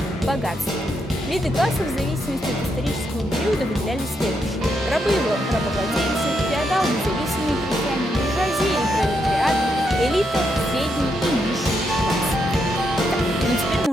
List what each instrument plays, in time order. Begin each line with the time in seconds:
0.00 fingered electric bass F2, overdriven electric guitar G2 D3 G3, kick, closed hi-hat
0.22 fingered electric bass G1, overdriven electric guitar G2 D3, kick, closed hi-hat
0.44 overdriven electric guitar G2 D3 G3, closed hi-hat
0.66 fingered electric bass E1, overdriven electric guitar G2 D3, snare, closed hi-hat
0.88 overdriven electric guitar G2 D3, kick, closed hi-hat
1.10 fingered electric bass F1, overdriven electric guitar F2 C3 F3, kick, closed hi-hat
1.22 snare
1.32 overdriven electric guitar F2 C3, closed hi-hat
1.43 kick
1.53 fingered electric bass A1, overdriven electric guitar F2 C3, snare, closed hi-hat
1.76 fingered electric bass F1, overdriven electric guitar F2 C3 F3, kick, closed hi-hat
1.98 fingered electric bass F1, overdriven electric guitar F2 C3, kick, closed hi-hat
2.18 fingered electric bass F1, overdriven electric guitar F2 C3 F3, closed hi-hat
2.41 fingered electric bass F1, overdriven electric guitar F2 C3, snare, closed hi-hat
2.64 fingered electric bass C2, overdriven electric guitar F2 C3, kick, closed hi-hat
2.86 fingered electric bass D2, overdriven electric guitar D3 A3 D4, kick, closed hi-hat
3.08 fingered electric bass D2, overdriven electric guitar D3 A3, closed hi-hat
3.20 kick
3.30 fingered electric bass D2, overdriven electric guitar D3 A3, snare, closed hi-hat
3.53 fingered electric bass C3, overdriven electric guitar D3 A3 D4, kick, closed hi-hat
3.75 fingered electric bass D2, overdriven electric guitar D3 A3, kick, closed hi-hat
3.98 overdriven electric guitar D3 A3 D4, closed hi-hat
4.18 fingered electric bass B1, overdriven electric guitar D3 A3, snare, closed hi-hat
4.42 overdriven electric guitar D3 A3, kick, closed hi-hat
4.62 fingered electric bass C2, overdriven electric guitar C3 G3 C4, twelve-string acoustic guitar C4 E4, string machine D4 C5 E5, distorted electric guitar E4, harmonica C5, kick, crash
4.66 twelve-string acoustic guitar G4 D5
4.85 overdriven electric guitar C3 G3 C4, distorted electric guitar E4
4.90 twelve-string acoustic guitar E4
5.06 fingered electric bass C2, overdriven electric guitar C3 G3 C4, twelve-string acoustic guitar C4 E4, distorted electric guitar E4, snare, open hi-hat
5.10 twelve-string acoustic guitar G4 D5
5.27 fingered electric bass C3, overdriven electric guitar C3, distorted electric guitar E4, harmonica D#5
5.31 overdriven electric guitar G3 C4
5.51 fingered electric bass D#2, overdriven electric guitar D#3 A#3 D#4, twelve-string acoustic guitar D#3 G3 A#3 D#4 G4 D#5, distorted electric guitar G3, string machine A#3 G4 D#5, kick, open hi-hat
5.70 overdriven electric guitar D#3 A#3, distorted electric guitar G3, harmonica D#5, kick
5.74 overdriven electric guitar D#4
5.93 fingered electric bass C2, overdriven electric guitar D#3 A#3, distorted electric guitar G3, twelve-string acoustic guitar A#3 D#4 G4, harmonica F5, snare, open hi-hat
5.97 overdriven electric guitar D#4, twelve-string acoustic guitar D#5
6.14 fingered electric bass D#2, overdriven electric guitar D#3 A#3, distorted electric guitar G3, harmonica E5
6.19 overdriven electric guitar D#4
6.38 fingered electric bass C2, overdriven electric guitar C3 G3 C4, string machine C4 E4 D5, twelve-string acoustic guitar C4 E4 G4, distorted electric guitar E4, kick, open hi-hat
6.42 twelve-string acoustic guitar D5
6.57 distorted electric guitar E4, harmonica D5
6.61 overdriven electric guitar C3 G3 C4
6.79 fingered electric bass E2, overdriven electric guitar C3 G3 C4, twelve-string acoustic guitar C4 E4, distorted electric guitar E4, harmonica D5
6.83 twelve-string acoustic guitar G4, snare, open hi-hat
7.03 fingered electric bass F1, overdriven electric guitar F2 C3 F3, distorted electric guitar A3 C4 F4, string machine A3 F4 C5, twelve-string acoustic guitar C4 F4 A4 C5, harmonica A4, kick
7.07 twelve-string acoustic guitar F3
7.26 fingered electric bass D2, overdriven electric guitar F2 C3 F3, distorted electric guitar A3 C4 F4, open hi-hat
7.48 fingered electric bass F1, overdriven electric guitar F2 C3 F3, distorted electric guitar A3 C4 F4, kick
7.69 fingered electric bass F1, overdriven electric guitar F2 C3 F3, distorted electric guitar A3 C4 F4, twelve-string acoustic guitar C4 F4 A4 C5, snare, open hi-hat
7.92 overdriven electric guitar F2 C3 F3, distorted electric guitar A3 C4 F4, twelve-string acoustic guitar F4 A4 C5
8.14 fingered electric bass C2, overdriven electric guitar C3 G3 C4, string machine C4 E4 D5, twelve-string acoustic guitar C4 E4 G4 D5, distorted electric guitar E4, harmonica D5, kick, open hi-hat
8.37 overdriven electric guitar C3 G3 C4, distorted electric guitar E4, twelve-string acoustic guitar G4
8.58 fingered electric bass C2, overdriven electric guitar C3 G3 C4, twelve-string acoustic guitar C4 E4 G4 D5, distorted electric guitar E4, snare, open hi-hat
8.79 fingered electric bass D2, overdriven electric guitar C3 G3 C4, distorted electric guitar E4, harmonica A5
9.00 fingered electric bass D#2, overdriven electric guitar D#3 A#3 D#4, twelve-string acoustic guitar D#3 G3 D#4, distorted electric guitar G3, string machine A#3 G4 D#5, harmonica G5, kick, open hi-hat
9.04 twelve-string acoustic guitar A#3 G4 D#5
9.22 overdriven electric guitar D#3 A#3 D#4, distorted electric guitar G3, harmonica G5, kick
9.45 fingered electric bass C2, overdriven electric guitar D#3 A#3 D#4, distorted electric guitar G3, twelve-string acoustic guitar A#3 D#4 D#5, snare, open hi-hat
9.67 fingered electric bass D#2, overdriven electric guitar D#3 A#3 D#4, distorted electric guitar G3, twelve-string acoustic guitar D#4 G4 D#5
9.71 twelve-string acoustic guitar A#3
9.88 fingered electric bass C2, overdriven electric guitar C3 G3 C4, string machine C4 E4 D5, twelve-string acoustic guitar C4 E4 G4 D5, distorted electric guitar E4, harmonica F#5, kick, open hi-hat
10.10 overdriven electric guitar C3 G3 C4, distorted electric guitar E4, twelve-string acoustic guitar E4 G4 D5, harmonica E5
10.33 fingered electric bass C2, overdriven electric guitar C3 G3 C4, twelve-string acoustic guitar C4 E4 G4 D5, distorted electric guitar E4, snare, open hi-hat
10.56 fingered electric bass F1, overdriven electric guitar F2 C3 F3, twelve-string acoustic guitar F3 C4 F4 A4 C5, distorted electric guitar A3 C4, string machine A3 F4 C5, kick
10.77 fingered electric bass D2, overdriven electric guitar F2 C3 F3, distorted electric guitar A3 C4, open hi-hat
10.98 fingered electric bass F1, overdriven electric guitar F2 C3 F3, distorted electric guitar A3 C4, kick
11.22 fingered electric bass F1, overdriven electric guitar F2 C3 F3, distorted electric guitar A3 C4, twelve-string acoustic guitar C4 F4 A4 C5, snare, open hi-hat
11.43 overdriven electric guitar F2 C3 F3, distorted electric guitar A3 C4, twelve-string acoustic guitar F4 A4 C5
11.65 fingered electric bass F1, overdriven electric guitar F2 C3 F3 A3 C4 F4, distorted electric guitar F3, string machine A3 F4 C5, kick, crash
11.69 overdriven electric guitar F3
11.87 fingered electric bass F1, distorted electric guitar A3, harmonica A5, crash
11.99 kick
12.09 fingered electric bass F1, distorted electric guitar F3, snare, crash
12.30 distorted electric guitar C4, harmonica G5, kick, crash
12.52 fingered electric bass F1, overdriven electric guitar F2 C3 F3, harmonica A5, kick, crash
12.75 fingered electric bass F1, distorted electric guitar A3, harmonica G5, crash
12.96 fingered electric bass F1, distorted electric guitar C4, harmonica F5, snare, crash
13.18 fingered electric bass F1, distorted electric guitar F4, harmonica E5, kick, crash
13.41 fingered electric bass F1, overdriven electric guitar F2 C3 F3 A3 C4 F4, distorted electric guitar F3, harmonica F5, kick, crash
13.45 overdriven electric guitar F3
13.52 snare
13.62 fingered electric bass F1, distorted electric guitar A3, harmonica E5, crash
13.74 kick